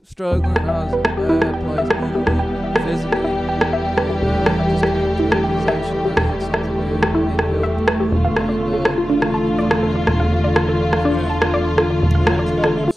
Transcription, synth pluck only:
0.44 0.53 G5 medium
0.68 0.77 E5 medium
0.93 1.04 B4 medium
1.17 1.29 G4 medium
1.29 1.35 E4 loud
1.54 1.63 G5 medium
1.78 1.87 E5 loud
2.02 2.11 B4 medium
2.15 2.26 G4 medium
2.39 2.48 G5 medium
2.64 2.72 E5 medium
2.88 2.99 B4 medium
3.12 3.24 G4 medium
3.24 3.30 E4 loud
3.49 3.58 G5 medium
3.73 3.82 E5 loud
3.97 4.07 B4 medium
4.10 4.21 G4 medium
4.34 4.43 G5 medium
4.59 4.68 E5 medium
4.83 4.95 B4 medium
5.08 5.19 G4 medium
5.20 5.25 E4 loud
5.44 5.53 G5 medium
5.68 5.77 E5 loud
5.93 6.02 B4 medium
6.05 6.16 G4 medium
6.29 6.38 G5 medium
6.54 6.63 E5 medium
6.78 6.90 B4 medium
7.03 7.14 G4 medium
7.15 7.20 E4 loud
7.39 7.48 G5 medium
7.63 7.72 E5 loud
7.88 7.97 B4 medium
8.00 8.12 G4 medium
8.25 8.33 F5 medium
8.49 8.58 D5 medium
8.73 8.85 A4 medium
8.98 9.09 F4 medium
9.10 9.15 D4 loud
9.34 9.43 A5 medium
9.58 9.68 D5 loud
9.83 9.92 A4 medium
9.95 10.07 F4 medium
10.20 10.28 F5 medium
10.44 10.53 D5 medium
10.69 10.80 A4 medium
10.93 11.04 F4 medium
11.05 11.10 D4 loud
11.29 11.38 A5 medium
11.54 11.63 D5 loud
11.78 11.87 A4 medium
11.90 12.02 F4 medium
12.15 12.24 F5 medium
12.39 12.48 D5 medium
12.64 12.75 A4 medium
12.88 12.91 F4 medium

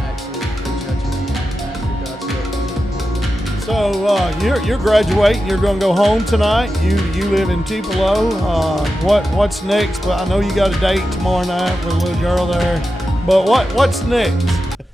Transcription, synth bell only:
0.00 0.17 F#5 loud
0.34 0.55 A#5 medium
0.65 0.87 A#5 medium
1.36 1.53 F#5 medium
1.59 1.76 F5 medium
1.82 2.05 A#5 loud
2.22 2.42 C#6 medium
2.53 2.75 C#6 medium
3.23 3.40 F6 medium
3.46 3.64 F6 medium
3.70 3.92 G#5 loud
4.09 4.30 C6 medium
4.40 4.62 C6 medium
5.11 5.28 G#5 medium
5.34 5.51 F#5 medium
5.58 5.80 C#6 loud
5.97 6.18 F6 medium
6.28 6.50 F6 medium
6.98 7.15 C#6 medium
7.21 7.39 C6 medium
7.45 7.67 A#5 loud
7.84 8.05 C#6 loud
8.15 8.38 C#6 medium
8.86 9.03 A#5 medium
9.09 9.26 G#5 medium
9.33 9.55 G#5 loud
9.72 9.92 C6 medium
10.03 10.25 C6 medium
10.73 10.90 D#6 medium
10.96 11.14 D#6 medium
11.20 11.42 G#5 loud
11.59 11.80 C6 medium
11.90 12.13 C6 medium
12.61 12.78 G#5 medium
12.84 13.02 F#5 medium
13.07 13.30 A#5 loud
13.46 13.67 C#6 medium
13.78 14.00 C#6 loud
14.48 14.65 A#5 medium
14.72 14.75 G#5 medium

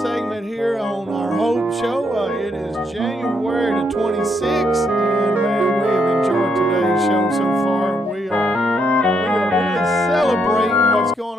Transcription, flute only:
0.00 0.32 G#5 soft
0.82 0.88 F5 soft
1.31 1.37 F5 soft
1.79 1.85 F5 soft
2.28 2.34 F5 soft
2.76 2.82 F#5 soft
3.23 3.29 F#5 soft
3.71 3.77 F5 soft
4.17 4.23 F5 soft
4.41 4.91 F#5 soft
4.90 5.36 F5 medium
5.37 5.83 F5 soft
5.83 6.30 F5 medium
6.33 6.83 F5 medium
6.81 7.32 F#5 medium
7.31 7.58 F5 soft
7.80 7.86 F5 medium
8.05 8.11 D#5 soft
8.31 8.56 G#5 medium
8.31 8.36 A#5 medium
8.55 8.81 A#5 medium
8.79 9.03 C6 medium
9.03 9.09 F#5 medium
9.28 9.34 G#5 medium
9.52 9.58 F#5 medium
9.76 10.25 F5 medium
10.24 10.48 A#5 medium
10.24 10.28 C6 medium
10.46 10.69 C#6 medium
10.69 10.95 F6 medium
10.93 11.14 C6 medium

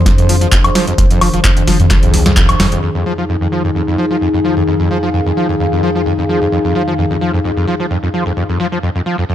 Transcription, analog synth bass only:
0.00 0.46 F2 loud
0.98 1.07 F1 loud
1.21 1.30 F1 medium
1.34 1.41 F1 medium
1.80 1.90 F2 loud
1.91 1.99 G#1 medium
2.03 2.54 C2 medium
2.60 2.76 F1 medium

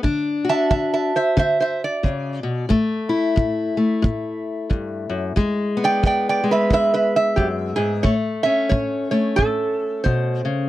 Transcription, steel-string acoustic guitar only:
0.03 0.65 D3 medium
0.03 1.11 D4 medium
0.45 2.68 F#4 medium
0.71 1.32 D3 medium
1.37 1.99 D3 medium
2.03 2.43 C#3 medium
2.43 2.68 B2 medium
2.69 3.31 A2 medium
2.69 3.76 A3 medium
3.09 8.03 E4 medium
3.36 3.98 A2 medium
3.77 5.34 A3 medium
4.02 4.64 A2 medium
4.70 5.09 G2 medium
5.10 5.36 F#2 medium
5.36 5.98 E2 medium
5.36 6.42 G#3 medium
5.77 8.04 B3 medium
6.03 6.65 E2 medium
6.44 8.01 G#3 medium
6.70 7.32 E2 medium
7.37 7.76 F#2 medium
7.77 8.04 G#2 medium
8.03 8.65 A2 medium
8.03 9.11 A3 medium
8.45 10.68 C#4 medium
8.70 9.33 A2 medium
9.11 10.68 A3 soft
9.38 10.00 A2 medium
10.05 10.44 B2 medium
10.45 10.68 C#3 medium

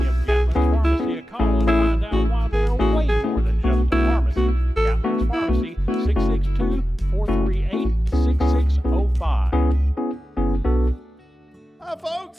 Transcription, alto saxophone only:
0.28 0.42 G#4 medium
0.84 0.98 E4 medium
1.68 1.92 E4 loud
2.13 2.22 F#4 medium
2.53 2.66 G#4 medium
2.80 2.94 F#4 medium
3.08 3.22 G#4 medium
3.92 4.16 E4 loud
4.37 4.46 F#4 medium
4.77 4.90 A4 medium
5.33 5.46 E4 medium

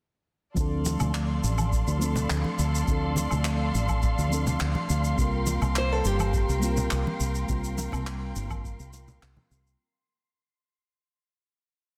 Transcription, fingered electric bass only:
0.57 0.96 D2 medium
1.01 1.39 D2 medium
1.44 1.82 A1 medium
1.87 2.25 D2 medium
2.30 2.42 D2 medium
2.59 2.82 D2 medium
2.88 3.27 D2 medium
3.32 3.70 D2 medium
3.75 4.13 A1 medium
4.18 4.56 D2 medium
4.61 4.73 D2 medium
4.90 5.13 D2 medium
5.18 5.57 C2 medium
5.62 6.00 C2 medium
6.05 6.44 G1 medium
6.49 6.87 C2 medium
6.92 7.04 C2 medium
7.20 7.44 C2 medium
7.49 7.88 C2 medium
7.93 8.31 C2 medium
8.36 8.75 G1 medium
8.80 9.18 C2 medium
9.22 9.34 C2 medium
9.51 9.74 C2 loud

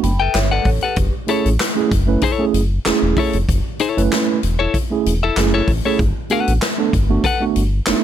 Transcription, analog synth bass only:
0.03 0.28 F#1 medium
0.34 0.60 G1 medium
0.65 0.79 A1 medium
0.97 1.11 F#1 loud
1.45 1.57 A1 medium
1.92 2.17 F#1 loud
2.53 2.79 F#1 medium
2.86 2.92 E1 soft
3.02 3.14 E1 medium
3.34 3.46 F1 medium
3.48 3.62 F#1 loud
3.97 4.09 F#1 medium
4.43 4.68 E1 medium
5.06 5.31 E1 medium
5.36 5.61 F#1 medium
5.68 5.81 A1 loud
5.99 6.13 G1 loud
6.48 6.59 A1 medium
6.94 7.18 G1 medium
7.56 7.81 G1 medium
7.87 7.94 F#1 soft

